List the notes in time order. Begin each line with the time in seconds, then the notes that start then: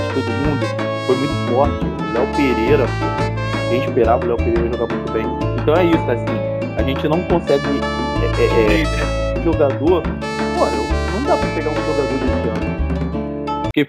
Already playing: G2 A#4 C5
0.10 A#4, muted nylon-string guitar stroke, high bongo
0.27 G3 A#3 D4 G4 A#4
0.44 A2 G3 D4 G4, high bongo, low bongo
0.61 C#4 C5
0.77 E3 A3 C#4 E4 C#5, high bongo
0.96 high bongo
1.13 E4, high bongo
1.29 A2 A3 C#4 E4, high bongo
1.47 C#5, muted nylon-string guitar stroke, high bongo
1.64 E2 A3 C#4 E4, high bongo
1.81 D2 E3 A3 C#4 E4, low bongo
1.99 A4, low bongo
2.15 D3 F3 A3 D4 E4, high bongo
2.33 A4
2.50 high bongo
2.66 A1 F3 A3 D4 E4 F4
2.84 G4, muted nylon-string guitar stroke, high bongo
3.01 F3 A3 D4 E4 A4
3.18 A1 F3 A3 D4 E4 A4, high bongo, low bongo
3.37 C#5
3.52 E3 G3 C#4 E4, high bongo
3.71 high bongo
3.87 G4, high bongo
4.03 E2 G3 C#4 E4 C#5, high bongo
4.21 muted nylon-string guitar stroke, high bongo
4.38 E2 G3 C#4 E4 G4
4.55 D2 E3 G3 C#4 E4, high bongo, low bongo
4.73 D5, high bongo
4.89 D3 F3 A3 D4 E4, high bongo
5.07 A4
5.24 high bongo
5.41 A1 F3 A3 D4 E4 F4
5.58 muted nylon-string guitar stroke, high bongo
5.75 F3 A3 D4 E4 A4
5.92 A1 F3 A3 D4 E4, high bongo, low bongo
6.27 E3 G3 C#4 E4, high bongo
6.45 high bongo
6.61 G4, high bongo
6.78 E2 G3 C#4 E4 C#5, high bongo
6.96 muted nylon-string guitar stroke, high bongo
7.13 G3 C#4 E4 G4
7.30 D2 E3 G3 C#4 E4, high bongo, low bongo
7.47 D5, high bongo
7.64 D3 F3 A3 D4 E4, high bongo
7.82 A4 D5
7.99 high bongo
8.15 A1 F3 A3 D4 E4 F4
8.33 C#5, muted nylon-string guitar stroke, high bongo
8.50 F3 A3 D4 E4 A4
8.67 A1 F3 A3 D4 E4 D5, high bongo, low bongo
8.84 E5
9.01 E3 G3 C#4 E4, high bongo
9.19 high bongo
9.36 G4, high bongo
9.52 A2 G3 C#4 E4 C#5, high bongo
9.70 muted nylon-string guitar stroke, high bongo
9.87 E2 G3 C#4 E4 G4
10.04 D2 E3 G3 C#4 E4, high bongo, low bongo
10.22 A4 D5, high bongo
10.38 D3 F3 A3 D4 E4, high bongo
10.56 A4
10.73 high bongo
10.89 D2 F3 A3 D4 E4 F4 G4
11.07 muted nylon-string guitar stroke, high bongo
11.25 F3 A3 D4 E4 A4
11.41 A1 F3 A3 D4 E4, high bongo, low bongo
11.60 A4
11.75 E3 G3 C#4 E4, high bongo
11.93 high bongo
12.10 G4, high bongo
12.21 high bongo
12.27 E2 G3 C#4 E4 C#5
12.33 high bongo
12.44 muted nylon-string guitar stroke, low bongo
12.56 low bongo
12.61 E2 G3 C#4 E4 G4
12.67 low bongo
12.77 D2 E3 G3 C#4 E4
12.90 low bongo
12.96 D5
13.01 low bongo
13.12 D3 F3 A3 D4 E4
13.47 A4
13.64 A1 F3 A3 D4 E4 D5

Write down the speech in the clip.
de todo mundo, foi muito forte. O Léo Pereira, pô, quem esperava o Léo Pereira jogar muito bem. Então é isso, assim, a gente não consegue é, é, é né? um jogador, pô, não dá para pegar um jogador desse ano, porque